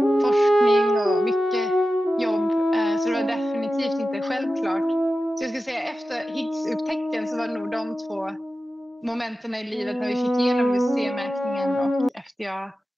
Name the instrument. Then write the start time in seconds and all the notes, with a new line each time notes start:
french horn
0.03 G#4
1.05 F#4
2.07 E4
3.14 C#4
4.44 E4
5.76 D#4
9.74 B3
10.88 C#4
11.99 B3